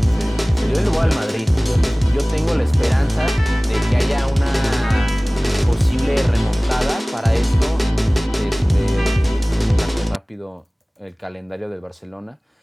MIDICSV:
0, 0, Header, 1, 5, 480
1, 0, Start_track
1, 0, Key_signature, 0, "minor"
1, 0, Tempo, 361446
1, 36, Time_signature, 4, 2, 24, 8
1, 13486, End_track
2, 0, Start_track
2, 0, Title_t, "Muted trumpet"
2, 0, Program_c, 0, 59
2, 4243, Note_on_c, 0, 67, 91
2, 4477, Note_off_c, 0, 67, 0
2, 4485, Note_on_c, 0, 69, 92
2, 4770, Note_off_c, 0, 69, 0
2, 4968, Note_on_c, 0, 64, 89
2, 5037, Note_off_c, 0, 64, 0
2, 5079, Note_on_c, 0, 64, 77
2, 5161, Note_off_c, 0, 64, 0
2, 6405, Note_on_c, 0, 64, 95
2, 6886, Note_off_c, 0, 64, 0
2, 11923, Note_on_c, 0, 67, 93
2, 12209, Note_off_c, 0, 67, 0
2, 13486, End_track
3, 0, Start_track
3, 0, Title_t, "String section"
3, 0, Program_c, 1, 48
3, 39, Note_on_c, 1, 60, 85
3, 39, Note_on_c, 1, 64, 86
3, 39, Note_on_c, 1, 67, 89
3, 39, Note_on_c, 1, 71, 105
3, 41, Note_on_c, 1, 57, 94
3, 731, Note_off_c, 1, 60, 0
3, 731, Note_off_c, 1, 64, 0
3, 731, Note_off_c, 1, 71, 0
3, 732, Note_off_c, 1, 57, 0
3, 732, Note_off_c, 1, 67, 0
3, 759, Note_on_c, 1, 60, 86
3, 760, Note_on_c, 1, 67, 88
3, 760, Note_on_c, 1, 71, 105
3, 761, Note_on_c, 1, 57, 93
3, 761, Note_on_c, 1, 64, 86
3, 971, Note_off_c, 1, 60, 0
3, 972, Note_off_c, 1, 64, 0
3, 972, Note_off_c, 1, 67, 0
3, 972, Note_off_c, 1, 71, 0
3, 973, Note_off_c, 1, 57, 0
3, 997, Note_on_c, 1, 64, 82
3, 997, Note_on_c, 1, 71, 97
3, 998, Note_on_c, 1, 57, 88
3, 998, Note_on_c, 1, 60, 81
3, 998, Note_on_c, 1, 67, 82
3, 1930, Note_off_c, 1, 64, 0
3, 1931, Note_off_c, 1, 57, 0
3, 1931, Note_off_c, 1, 60, 0
3, 1931, Note_off_c, 1, 67, 0
3, 1931, Note_off_c, 1, 71, 0
3, 1957, Note_on_c, 1, 57, 96
3, 1957, Note_on_c, 1, 64, 89
3, 1959, Note_on_c, 1, 71, 104
3, 1960, Note_on_c, 1, 60, 89
3, 1960, Note_on_c, 1, 67, 88
3, 2650, Note_off_c, 1, 64, 0
3, 2651, Note_off_c, 1, 57, 0
3, 2651, Note_off_c, 1, 71, 0
3, 2652, Note_off_c, 1, 60, 0
3, 2652, Note_off_c, 1, 67, 0
3, 2677, Note_on_c, 1, 57, 91
3, 2677, Note_on_c, 1, 64, 87
3, 2679, Note_on_c, 1, 60, 85
3, 2680, Note_on_c, 1, 67, 87
3, 2680, Note_on_c, 1, 71, 103
3, 2891, Note_off_c, 1, 57, 0
3, 2891, Note_off_c, 1, 60, 0
3, 2891, Note_off_c, 1, 64, 0
3, 2892, Note_off_c, 1, 67, 0
3, 2892, Note_off_c, 1, 71, 0
3, 2918, Note_on_c, 1, 71, 93
3, 2919, Note_on_c, 1, 57, 82
3, 2920, Note_on_c, 1, 60, 78
3, 2920, Note_on_c, 1, 64, 79
3, 2920, Note_on_c, 1, 67, 75
3, 3262, Note_off_c, 1, 57, 0
3, 3262, Note_off_c, 1, 71, 0
3, 3263, Note_off_c, 1, 60, 0
3, 3263, Note_off_c, 1, 64, 0
3, 3263, Note_off_c, 1, 67, 0
3, 3293, Note_on_c, 1, 60, 69
3, 3293, Note_on_c, 1, 64, 71
3, 3295, Note_on_c, 1, 57, 78
3, 3295, Note_on_c, 1, 67, 69
3, 3295, Note_on_c, 1, 71, 82
3, 3613, Note_off_c, 1, 60, 0
3, 3613, Note_off_c, 1, 64, 0
3, 3614, Note_off_c, 1, 57, 0
3, 3614, Note_off_c, 1, 67, 0
3, 3614, Note_off_c, 1, 71, 0
3, 3644, Note_on_c, 1, 64, 88
3, 3644, Note_on_c, 1, 67, 85
3, 3645, Note_on_c, 1, 60, 85
3, 3646, Note_on_c, 1, 57, 92
3, 3647, Note_on_c, 1, 71, 106
3, 3774, Note_off_c, 1, 64, 0
3, 3774, Note_off_c, 1, 67, 0
3, 3775, Note_off_c, 1, 57, 0
3, 3775, Note_off_c, 1, 60, 0
3, 3776, Note_off_c, 1, 71, 0
3, 3879, Note_on_c, 1, 60, 88
3, 3880, Note_on_c, 1, 67, 86
3, 3881, Note_on_c, 1, 57, 92
3, 3881, Note_on_c, 1, 64, 87
3, 3884, Note_on_c, 1, 71, 102
3, 4572, Note_off_c, 1, 57, 0
3, 4572, Note_off_c, 1, 60, 0
3, 4572, Note_off_c, 1, 67, 0
3, 4573, Note_off_c, 1, 64, 0
3, 4574, Note_off_c, 1, 71, 0
3, 4596, Note_on_c, 1, 64, 85
3, 4598, Note_on_c, 1, 60, 83
3, 4598, Note_on_c, 1, 67, 84
3, 4598, Note_on_c, 1, 71, 102
3, 4599, Note_on_c, 1, 57, 94
3, 4810, Note_off_c, 1, 64, 0
3, 4811, Note_off_c, 1, 57, 0
3, 4811, Note_off_c, 1, 60, 0
3, 4811, Note_off_c, 1, 67, 0
3, 4811, Note_off_c, 1, 71, 0
3, 4835, Note_on_c, 1, 64, 82
3, 4836, Note_on_c, 1, 67, 81
3, 4837, Note_on_c, 1, 57, 90
3, 4837, Note_on_c, 1, 60, 80
3, 4838, Note_on_c, 1, 71, 98
3, 5770, Note_off_c, 1, 57, 0
3, 5770, Note_off_c, 1, 64, 0
3, 5770, Note_off_c, 1, 67, 0
3, 5771, Note_off_c, 1, 60, 0
3, 5771, Note_off_c, 1, 71, 0
3, 5790, Note_on_c, 1, 67, 85
3, 5791, Note_on_c, 1, 60, 88
3, 5792, Note_on_c, 1, 57, 95
3, 5792, Note_on_c, 1, 64, 85
3, 5793, Note_on_c, 1, 71, 103
3, 6487, Note_off_c, 1, 67, 0
3, 6488, Note_off_c, 1, 57, 0
3, 6488, Note_off_c, 1, 60, 0
3, 6488, Note_off_c, 1, 64, 0
3, 6488, Note_off_c, 1, 71, 0
3, 6510, Note_on_c, 1, 57, 96
3, 6510, Note_on_c, 1, 67, 87
3, 6510, Note_on_c, 1, 71, 103
3, 6511, Note_on_c, 1, 60, 87
3, 6512, Note_on_c, 1, 64, 89
3, 6727, Note_off_c, 1, 57, 0
3, 6727, Note_off_c, 1, 60, 0
3, 6727, Note_off_c, 1, 67, 0
3, 6727, Note_off_c, 1, 71, 0
3, 6728, Note_off_c, 1, 64, 0
3, 6750, Note_on_c, 1, 57, 88
3, 6751, Note_on_c, 1, 60, 80
3, 6751, Note_on_c, 1, 64, 80
3, 6752, Note_on_c, 1, 67, 82
3, 6753, Note_on_c, 1, 71, 99
3, 7687, Note_off_c, 1, 57, 0
3, 7687, Note_off_c, 1, 60, 0
3, 7688, Note_off_c, 1, 64, 0
3, 7688, Note_off_c, 1, 67, 0
3, 7688, Note_off_c, 1, 71, 0
3, 7709, Note_on_c, 1, 67, 87
3, 7709, Note_on_c, 1, 71, 105
3, 7710, Note_on_c, 1, 57, 96
3, 7710, Note_on_c, 1, 64, 88
3, 7711, Note_on_c, 1, 60, 89
3, 8407, Note_off_c, 1, 57, 0
3, 8407, Note_off_c, 1, 64, 0
3, 8407, Note_off_c, 1, 67, 0
3, 8407, Note_off_c, 1, 71, 0
3, 8408, Note_off_c, 1, 60, 0
3, 8434, Note_on_c, 1, 60, 85
3, 8434, Note_on_c, 1, 71, 103
3, 8435, Note_on_c, 1, 67, 87
3, 8436, Note_on_c, 1, 57, 94
3, 8436, Note_on_c, 1, 64, 87
3, 8649, Note_off_c, 1, 60, 0
3, 8649, Note_off_c, 1, 71, 0
3, 8650, Note_off_c, 1, 57, 0
3, 8650, Note_off_c, 1, 64, 0
3, 8650, Note_off_c, 1, 67, 0
3, 8672, Note_on_c, 1, 60, 80
3, 8672, Note_on_c, 1, 71, 99
3, 8673, Note_on_c, 1, 57, 88
3, 8673, Note_on_c, 1, 64, 82
3, 8675, Note_on_c, 1, 67, 82
3, 9608, Note_off_c, 1, 60, 0
3, 9608, Note_off_c, 1, 71, 0
3, 9609, Note_off_c, 1, 57, 0
3, 9609, Note_off_c, 1, 64, 0
3, 9609, Note_off_c, 1, 67, 0
3, 9635, Note_on_c, 1, 67, 88
3, 9635, Note_on_c, 1, 71, 104
3, 9636, Note_on_c, 1, 57, 93
3, 9636, Note_on_c, 1, 60, 86
3, 9638, Note_on_c, 1, 64, 84
3, 10329, Note_off_c, 1, 67, 0
3, 10330, Note_off_c, 1, 57, 0
3, 10330, Note_off_c, 1, 60, 0
3, 10330, Note_off_c, 1, 71, 0
3, 10331, Note_off_c, 1, 64, 0
3, 10355, Note_on_c, 1, 57, 96
3, 10355, Note_on_c, 1, 60, 86
3, 10355, Note_on_c, 1, 67, 83
3, 10355, Note_on_c, 1, 71, 102
3, 10357, Note_on_c, 1, 64, 85
3, 10569, Note_off_c, 1, 57, 0
3, 10570, Note_off_c, 1, 60, 0
3, 10570, Note_off_c, 1, 64, 0
3, 10570, Note_off_c, 1, 67, 0
3, 10570, Note_off_c, 1, 71, 0
3, 10594, Note_on_c, 1, 67, 81
3, 10595, Note_on_c, 1, 57, 89
3, 10595, Note_on_c, 1, 60, 82
3, 10597, Note_on_c, 1, 64, 83
3, 10598, Note_on_c, 1, 71, 98
3, 11529, Note_off_c, 1, 60, 0
3, 11529, Note_off_c, 1, 67, 0
3, 11530, Note_off_c, 1, 57, 0
3, 11531, Note_off_c, 1, 64, 0
3, 11531, Note_off_c, 1, 71, 0
3, 11554, Note_on_c, 1, 71, 104
3, 11556, Note_on_c, 1, 57, 97
3, 11556, Note_on_c, 1, 60, 85
3, 11556, Note_on_c, 1, 64, 86
3, 11557, Note_on_c, 1, 67, 85
3, 12249, Note_off_c, 1, 71, 0
3, 12250, Note_off_c, 1, 57, 0
3, 12250, Note_off_c, 1, 60, 0
3, 12250, Note_off_c, 1, 64, 0
3, 12250, Note_off_c, 1, 67, 0
3, 12275, Note_on_c, 1, 60, 85
3, 12276, Note_on_c, 1, 64, 89
3, 12276, Note_on_c, 1, 71, 103
3, 12277, Note_on_c, 1, 57, 95
3, 12279, Note_on_c, 1, 67, 85
3, 12490, Note_off_c, 1, 57, 0
3, 12490, Note_off_c, 1, 60, 0
3, 12490, Note_off_c, 1, 64, 0
3, 12490, Note_off_c, 1, 71, 0
3, 12491, Note_off_c, 1, 67, 0
3, 12509, Note_on_c, 1, 57, 88
3, 12510, Note_on_c, 1, 60, 80
3, 12510, Note_on_c, 1, 67, 80
3, 12512, Note_on_c, 1, 71, 100
3, 12513, Note_on_c, 1, 64, 80
3, 13447, Note_off_c, 1, 57, 0
3, 13447, Note_off_c, 1, 60, 0
3, 13447, Note_off_c, 1, 67, 0
3, 13448, Note_off_c, 1, 64, 0
3, 13448, Note_off_c, 1, 71, 0
3, 13486, End_track
4, 0, Start_track
4, 0, Title_t, "Detuned saw bass"
4, 0, Program_c, 2, 39
4, 36, Note_on_c, 2, 33, 100
4, 1219, Note_off_c, 2, 33, 0
4, 1237, Note_on_c, 2, 28, 100
4, 1455, Note_off_c, 2, 28, 0
4, 1957, Note_on_c, 2, 33, 97
4, 3149, Note_off_c, 2, 33, 0
4, 3157, Note_on_c, 2, 33, 83
4, 3397, Note_on_c, 2, 38, 96
4, 3417, Note_off_c, 2, 33, 0
4, 3859, Note_off_c, 2, 38, 0
4, 3875, Note_on_c, 2, 33, 98
4, 5778, Note_off_c, 2, 33, 0
4, 5795, Note_on_c, 2, 33, 96
4, 6738, Note_off_c, 2, 33, 0
4, 6756, Note_on_c, 2, 31, 92
4, 7458, Note_off_c, 2, 31, 0
4, 7472, Note_on_c, 2, 33, 106
4, 7692, Note_off_c, 2, 33, 0
4, 7712, Note_on_c, 2, 33, 100
4, 8897, Note_off_c, 2, 33, 0
4, 8913, Note_on_c, 2, 28, 99
4, 9133, Note_off_c, 2, 28, 0
4, 9635, Note_on_c, 2, 33, 100
4, 11308, Note_off_c, 2, 33, 0
4, 11316, Note_on_c, 2, 31, 98
4, 11534, Note_off_c, 2, 31, 0
4, 11554, Note_on_c, 2, 33, 99
4, 13458, Note_off_c, 2, 33, 0
4, 13486, End_track
5, 0, Start_track
5, 0, Title_t, "Drums"
5, 36, Note_on_c, 9, 36, 109
5, 36, Note_on_c, 9, 51, 88
5, 169, Note_off_c, 9, 36, 0
5, 169, Note_off_c, 9, 51, 0
5, 276, Note_on_c, 9, 51, 72
5, 409, Note_off_c, 9, 51, 0
5, 516, Note_on_c, 9, 38, 123
5, 516, Note_on_c, 9, 51, 93
5, 647, Note_on_c, 9, 36, 95
5, 649, Note_off_c, 9, 38, 0
5, 649, Note_off_c, 9, 51, 0
5, 756, Note_on_c, 9, 38, 38
5, 756, Note_on_c, 9, 51, 69
5, 780, Note_off_c, 9, 36, 0
5, 889, Note_off_c, 9, 38, 0
5, 889, Note_off_c, 9, 51, 0
5, 995, Note_on_c, 9, 51, 94
5, 1127, Note_on_c, 9, 38, 44
5, 1128, Note_off_c, 9, 51, 0
5, 1237, Note_off_c, 9, 38, 0
5, 1237, Note_on_c, 9, 38, 46
5, 1237, Note_on_c, 9, 51, 73
5, 1367, Note_on_c, 9, 36, 99
5, 1370, Note_off_c, 9, 38, 0
5, 1370, Note_off_c, 9, 51, 0
5, 1475, Note_on_c, 9, 38, 117
5, 1475, Note_on_c, 9, 51, 90
5, 1499, Note_off_c, 9, 36, 0
5, 1607, Note_off_c, 9, 38, 0
5, 1607, Note_on_c, 9, 38, 40
5, 1608, Note_off_c, 9, 51, 0
5, 1716, Note_off_c, 9, 38, 0
5, 1716, Note_on_c, 9, 38, 46
5, 1716, Note_on_c, 9, 51, 70
5, 1848, Note_off_c, 9, 38, 0
5, 1848, Note_off_c, 9, 51, 0
5, 1848, Note_on_c, 9, 51, 44
5, 1957, Note_on_c, 9, 36, 111
5, 1958, Note_off_c, 9, 51, 0
5, 1958, Note_on_c, 9, 51, 91
5, 2089, Note_on_c, 9, 38, 48
5, 2090, Note_off_c, 9, 36, 0
5, 2091, Note_off_c, 9, 51, 0
5, 2200, Note_on_c, 9, 46, 84
5, 2222, Note_off_c, 9, 38, 0
5, 2328, Note_on_c, 9, 36, 101
5, 2332, Note_off_c, 9, 46, 0
5, 2436, Note_on_c, 9, 38, 121
5, 2436, Note_on_c, 9, 51, 94
5, 2461, Note_off_c, 9, 36, 0
5, 2569, Note_off_c, 9, 38, 0
5, 2569, Note_off_c, 9, 51, 0
5, 2676, Note_on_c, 9, 36, 96
5, 2677, Note_on_c, 9, 51, 70
5, 2809, Note_off_c, 9, 36, 0
5, 2810, Note_off_c, 9, 51, 0
5, 2918, Note_on_c, 9, 51, 90
5, 3048, Note_off_c, 9, 51, 0
5, 3048, Note_on_c, 9, 51, 45
5, 3157, Note_off_c, 9, 51, 0
5, 3157, Note_on_c, 9, 51, 72
5, 3286, Note_on_c, 9, 38, 48
5, 3289, Note_off_c, 9, 51, 0
5, 3419, Note_off_c, 9, 38, 0
5, 3633, Note_on_c, 9, 51, 69
5, 3635, Note_on_c, 9, 36, 96
5, 3764, Note_off_c, 9, 51, 0
5, 3764, Note_on_c, 9, 38, 105
5, 3764, Note_on_c, 9, 51, 79
5, 3768, Note_off_c, 9, 36, 0
5, 3875, Note_off_c, 9, 51, 0
5, 3875, Note_on_c, 9, 36, 109
5, 3875, Note_on_c, 9, 51, 86
5, 3896, Note_off_c, 9, 38, 0
5, 4008, Note_off_c, 9, 36, 0
5, 4008, Note_off_c, 9, 51, 0
5, 4114, Note_on_c, 9, 51, 68
5, 4247, Note_off_c, 9, 51, 0
5, 4355, Note_on_c, 9, 38, 120
5, 4355, Note_on_c, 9, 51, 92
5, 4486, Note_on_c, 9, 36, 93
5, 4488, Note_off_c, 9, 38, 0
5, 4488, Note_off_c, 9, 51, 0
5, 4594, Note_on_c, 9, 38, 39
5, 4594, Note_on_c, 9, 51, 68
5, 4619, Note_off_c, 9, 36, 0
5, 4727, Note_off_c, 9, 38, 0
5, 4727, Note_off_c, 9, 51, 0
5, 4832, Note_on_c, 9, 51, 92
5, 4964, Note_on_c, 9, 38, 45
5, 4965, Note_off_c, 9, 51, 0
5, 5074, Note_off_c, 9, 38, 0
5, 5074, Note_on_c, 9, 38, 47
5, 5074, Note_on_c, 9, 51, 71
5, 5206, Note_on_c, 9, 36, 98
5, 5207, Note_off_c, 9, 38, 0
5, 5207, Note_off_c, 9, 51, 0
5, 5316, Note_on_c, 9, 38, 121
5, 5316, Note_on_c, 9, 51, 88
5, 5339, Note_off_c, 9, 36, 0
5, 5446, Note_off_c, 9, 38, 0
5, 5446, Note_on_c, 9, 38, 39
5, 5449, Note_off_c, 9, 51, 0
5, 5554, Note_off_c, 9, 38, 0
5, 5554, Note_on_c, 9, 38, 46
5, 5554, Note_on_c, 9, 51, 69
5, 5686, Note_off_c, 9, 51, 0
5, 5686, Note_on_c, 9, 51, 44
5, 5687, Note_off_c, 9, 38, 0
5, 5795, Note_off_c, 9, 51, 0
5, 5795, Note_on_c, 9, 36, 111
5, 5795, Note_on_c, 9, 51, 91
5, 5927, Note_on_c, 9, 38, 48
5, 5928, Note_off_c, 9, 36, 0
5, 5928, Note_off_c, 9, 51, 0
5, 6034, Note_off_c, 9, 38, 0
5, 6034, Note_on_c, 9, 38, 108
5, 6034, Note_on_c, 9, 51, 82
5, 6164, Note_off_c, 9, 38, 0
5, 6164, Note_off_c, 9, 51, 0
5, 6164, Note_on_c, 9, 38, 107
5, 6164, Note_on_c, 9, 51, 81
5, 6275, Note_off_c, 9, 38, 0
5, 6275, Note_off_c, 9, 51, 0
5, 6275, Note_on_c, 9, 38, 122
5, 6275, Note_on_c, 9, 51, 91
5, 6408, Note_off_c, 9, 38, 0
5, 6408, Note_off_c, 9, 51, 0
5, 6513, Note_on_c, 9, 36, 97
5, 6513, Note_on_c, 9, 51, 70
5, 6646, Note_off_c, 9, 36, 0
5, 6646, Note_off_c, 9, 51, 0
5, 6752, Note_on_c, 9, 51, 93
5, 6883, Note_off_c, 9, 51, 0
5, 6883, Note_on_c, 9, 51, 43
5, 6993, Note_off_c, 9, 51, 0
5, 6993, Note_on_c, 9, 51, 74
5, 7125, Note_on_c, 9, 38, 48
5, 7126, Note_off_c, 9, 51, 0
5, 7232, Note_off_c, 9, 38, 0
5, 7232, Note_on_c, 9, 38, 90
5, 7232, Note_on_c, 9, 51, 69
5, 7299, Note_off_c, 9, 38, 0
5, 7299, Note_off_c, 9, 51, 0
5, 7299, Note_on_c, 9, 38, 93
5, 7299, Note_on_c, 9, 51, 68
5, 7363, Note_off_c, 9, 38, 0
5, 7363, Note_off_c, 9, 51, 0
5, 7363, Note_on_c, 9, 38, 93
5, 7363, Note_on_c, 9, 51, 69
5, 7419, Note_off_c, 9, 38, 0
5, 7419, Note_off_c, 9, 51, 0
5, 7419, Note_on_c, 9, 38, 94
5, 7419, Note_on_c, 9, 51, 70
5, 7471, Note_off_c, 9, 51, 0
5, 7471, Note_on_c, 9, 51, 69
5, 7473, Note_on_c, 9, 36, 99
5, 7552, Note_off_c, 9, 38, 0
5, 7603, Note_off_c, 9, 51, 0
5, 7603, Note_on_c, 9, 51, 43
5, 7605, Note_off_c, 9, 36, 0
5, 7711, Note_off_c, 9, 51, 0
5, 7711, Note_on_c, 9, 51, 86
5, 7712, Note_on_c, 9, 36, 112
5, 7844, Note_off_c, 9, 51, 0
5, 7845, Note_off_c, 9, 36, 0
5, 7951, Note_on_c, 9, 51, 69
5, 8084, Note_off_c, 9, 51, 0
5, 8192, Note_on_c, 9, 38, 118
5, 8192, Note_on_c, 9, 51, 90
5, 8324, Note_on_c, 9, 36, 95
5, 8325, Note_off_c, 9, 38, 0
5, 8325, Note_off_c, 9, 51, 0
5, 8434, Note_on_c, 9, 38, 39
5, 8434, Note_on_c, 9, 51, 69
5, 8457, Note_off_c, 9, 36, 0
5, 8567, Note_off_c, 9, 38, 0
5, 8567, Note_off_c, 9, 51, 0
5, 8673, Note_on_c, 9, 51, 91
5, 8804, Note_on_c, 9, 38, 44
5, 8806, Note_off_c, 9, 51, 0
5, 8913, Note_off_c, 9, 38, 0
5, 8913, Note_on_c, 9, 38, 109
5, 8913, Note_on_c, 9, 51, 82
5, 9045, Note_off_c, 9, 38, 0
5, 9045, Note_off_c, 9, 51, 0
5, 9045, Note_on_c, 9, 38, 107
5, 9045, Note_on_c, 9, 51, 81
5, 9155, Note_off_c, 9, 38, 0
5, 9155, Note_off_c, 9, 51, 0
5, 9155, Note_on_c, 9, 38, 117
5, 9155, Note_on_c, 9, 51, 91
5, 9286, Note_off_c, 9, 38, 0
5, 9286, Note_on_c, 9, 38, 39
5, 9287, Note_off_c, 9, 51, 0
5, 9396, Note_off_c, 9, 38, 0
5, 9396, Note_on_c, 9, 38, 48
5, 9396, Note_on_c, 9, 51, 70
5, 9526, Note_off_c, 9, 51, 0
5, 9526, Note_on_c, 9, 51, 45
5, 9529, Note_off_c, 9, 38, 0
5, 9634, Note_off_c, 9, 51, 0
5, 9634, Note_on_c, 9, 51, 89
5, 9635, Note_on_c, 9, 36, 110
5, 9767, Note_off_c, 9, 36, 0
5, 9767, Note_off_c, 9, 51, 0
5, 9767, Note_on_c, 9, 38, 47
5, 9874, Note_on_c, 9, 46, 82
5, 9900, Note_off_c, 9, 38, 0
5, 10005, Note_on_c, 9, 36, 99
5, 10007, Note_off_c, 9, 46, 0
5, 10115, Note_on_c, 9, 38, 117
5, 10115, Note_on_c, 9, 51, 91
5, 10138, Note_off_c, 9, 36, 0
5, 10248, Note_off_c, 9, 38, 0
5, 10248, Note_off_c, 9, 51, 0
5, 10354, Note_on_c, 9, 38, 104
5, 10354, Note_on_c, 9, 51, 81
5, 10487, Note_off_c, 9, 38, 0
5, 10487, Note_off_c, 9, 51, 0
5, 10593, Note_on_c, 9, 38, 108
5, 10593, Note_on_c, 9, 51, 85
5, 10726, Note_off_c, 9, 38, 0
5, 10726, Note_off_c, 9, 51, 0
5, 10726, Note_on_c, 9, 36, 84
5, 10836, Note_on_c, 9, 38, 110
5, 10836, Note_on_c, 9, 51, 80
5, 10859, Note_off_c, 9, 36, 0
5, 10969, Note_off_c, 9, 38, 0
5, 10969, Note_off_c, 9, 51, 0
5, 11074, Note_on_c, 9, 38, 105
5, 11074, Note_on_c, 9, 51, 81
5, 11207, Note_off_c, 9, 38, 0
5, 11207, Note_off_c, 9, 51, 0
5, 11312, Note_on_c, 9, 38, 108
5, 11312, Note_on_c, 9, 51, 80
5, 11445, Note_off_c, 9, 38, 0
5, 11445, Note_off_c, 9, 51, 0
5, 11445, Note_on_c, 9, 36, 85
5, 11553, Note_on_c, 9, 51, 87
5, 11554, Note_off_c, 9, 36, 0
5, 11554, Note_on_c, 9, 36, 110
5, 11685, Note_off_c, 9, 51, 0
5, 11687, Note_off_c, 9, 36, 0
5, 11793, Note_on_c, 9, 51, 70
5, 11926, Note_off_c, 9, 51, 0
5, 12033, Note_on_c, 9, 38, 120
5, 12033, Note_on_c, 9, 51, 93
5, 12164, Note_on_c, 9, 36, 95
5, 12165, Note_off_c, 9, 38, 0
5, 12165, Note_off_c, 9, 51, 0
5, 12274, Note_on_c, 9, 38, 38
5, 12274, Note_on_c, 9, 51, 67
5, 12297, Note_off_c, 9, 36, 0
5, 12407, Note_off_c, 9, 38, 0
5, 12407, Note_off_c, 9, 51, 0
5, 12514, Note_on_c, 9, 51, 92
5, 12645, Note_on_c, 9, 38, 44
5, 12647, Note_off_c, 9, 51, 0
5, 12755, Note_off_c, 9, 38, 0
5, 12755, Note_on_c, 9, 38, 47
5, 12755, Note_on_c, 9, 51, 72
5, 12885, Note_on_c, 9, 36, 99
5, 12888, Note_off_c, 9, 38, 0
5, 12888, Note_off_c, 9, 51, 0
5, 12995, Note_on_c, 9, 38, 117
5, 12995, Note_on_c, 9, 51, 90
5, 13018, Note_off_c, 9, 36, 0
5, 13126, Note_off_c, 9, 38, 0
5, 13126, Note_on_c, 9, 38, 40
5, 13128, Note_off_c, 9, 51, 0
5, 13238, Note_off_c, 9, 38, 0
5, 13238, Note_on_c, 9, 38, 47
5, 13238, Note_on_c, 9, 51, 70
5, 13368, Note_off_c, 9, 51, 0
5, 13368, Note_on_c, 9, 51, 43
5, 13371, Note_off_c, 9, 38, 0
5, 13486, Note_off_c, 9, 51, 0
5, 13486, End_track
0, 0, End_of_file